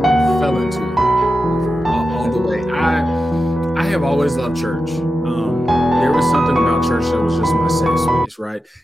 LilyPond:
<<
  \new Staff \with { instrumentName = "Grand piano" } { \time 3/4 \key e \major \tempo 4 = 65 fis''4 b''4 a''4 | gis''2 r4 | gis''16 a''16 b''16 dis'''16 cis'''4 b''8 cis'''16 b''16 | }
  \new Staff \with { instrumentName = "Grand piano" } { \clef bass \time 3/4 \key e \major dis,16 fis'16 fis16 fis'16 b,,16 gis'16 e16 gis'16 dis,16 b'16 fis16 b'16 | e,16 b'16 e16 b'16 e16 b16 b'16 e16 dis16 e16 b16 b,16 | <e,, e,>16 b'16 e16 b'16 e16 b16 b'16 e16 dis16 e16 b16 b,16 | }
>>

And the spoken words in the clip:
Fell into it okay. all, all the way. I I have always loved church. Um, there was something about church that was just my safe space, right?